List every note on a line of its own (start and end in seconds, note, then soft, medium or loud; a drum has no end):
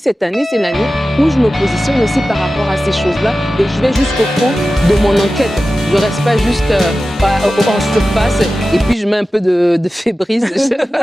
0.34 0.74 E5 medium
0.74 0.92 D2 medium
0.74 1.53 D3 medium
0.74 1.54 F#3 medium
0.74 1.55 A3 medium
0.74 1.55 D4 medium
0.74 1.31 D5 medium
0.94 1.46 D2 medium
1.53 2.23 A1 medium
1.53 2.33 D3 medium
1.53 2.34 F#3 medium
1.53 2.35 A3 medium
1.53 2.35 D4 medium
1.53 1.94 F#5 medium
1.96 2.34 F#5 medium
2.34 2.53 D2 medium
2.34 3.14 D3 medium
2.34 3.14 F#3 medium
2.34 3.15 A3 medium
2.34 3.15 D4 medium
2.34 2.54 E5 medium
2.56 3.07 D2 medium
2.56 2.97 D5 medium
2.98 3.17 E5 medium
3.15 3.84 A1 medium
3.15 3.95 D3 medium
3.15 3.95 F#3 medium
3.15 3.96 A3 medium
3.15 3.96 D4 medium
3.15 3.54 D5 medium
3.94 4.13 D2 medium
3.94 7.18 D3 medium
3.94 4.97 D3 medium
3.94 7.18 F#3 medium
3.94 7.19 A3 medium
3.94 7.21 D4 medium
3.94 7.20 F#4 medium
3.94 4.53 C5 medium
3.94 kick medium
3.94 crash medium
4.15 4.75 F#4 medium
4.15 open hi-hat soft
4.36 4.97 D4 medium
4.36 snare medium
4.36 open hi-hat medium
4.56 4.74 A1 medium
4.56 5.37 A3 medium
4.56 5.37 D5 medium
4.56 open hi-hat soft
4.76 4.94 C2 medium
4.76 5.16 F#4 medium
4.76 kick medium
4.76 open hi-hat medium
4.97 5.49 D2 medium
4.97 5.98 D4 medium
4.97 kick medium
4.97 open hi-hat medium
5.17 5.76 F#4 medium
5.17 snare loud
5.17 open hi-hat medium
5.37 6.18 A3 medium
5.37 5.58 E5 medium
5.37 open hi-hat soft
5.57 6.10 A1 medium
5.57 6.58 D3 medium
5.57 6.41 D5 medium
5.57 kick loud
5.57 open hi-hat medium
5.77 6.38 F#4 medium
5.77 open hi-hat soft
5.97 6.60 D4 medium
5.97 snare loud
5.97 open hi-hat medium
6.18 6.36 D3 medium
6.18 6.98 A3 medium
6.18 open hi-hat soft
6.38 6.56 D2 medium
6.38 6.78 F#4 medium
6.38 6.95 A4 medium
6.38 kick medium
6.38 open hi-hat medium
6.59 7.10 D2 medium
6.59 7.59 D4 medium
6.59 kick medium
6.59 open hi-hat soft
6.79 7.20 F#4 medium
6.79 snare loud
6.79 open hi-hat medium
6.99 7.22 A3 medium
6.99 open hi-hat soft
7.19 7.37 G1 medium
7.19 8.93 G3 medium
7.19 8.64 G3 medium
7.19 8.93 A3 medium
7.19 8.93 D4 medium
7.19 8.93 G4 medium
7.19 7.76 C5 medium
7.19 kick medium
7.19 open hi-hat medium
7.40 8.00 G4 medium
7.40 open hi-hat soft
7.60 8.20 D4 medium
7.60 snare loud
7.60 open hi-hat medium
7.79 7.96 D2 medium
7.79 8.59 A3 medium
7.79 8.37 D5 medium
7.79 open hi-hat soft
7.92 snare soft
8.00 8.18 E1 medium
8.00 8.40 G4 medium
8.00 kick medium
8.00 open hi-hat medium
8.20 8.72 G1 medium
8.20 8.93 D4 medium
8.20 kick medium
8.20 open hi-hat medium
8.41 8.93 G4 medium
8.41 snare loud
8.41 open hi-hat medium
8.61 8.93 A3 medium
8.61 8.80 E5 medium
8.61 open hi-hat soft
8.80 8.93 D2 medium
8.80 8.93 G3 medium
8.80 8.93 D5 medium
8.80 kick loud
8.80 open hi-hat medium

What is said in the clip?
Cette année, c'est l'année où je me positionne aussi par rapport à ces choses-là et je vais jusqu'au fond de mon enquête. Je reste pas juste euh, Mhm. en surface et puis je mets un peu de, de fébrise,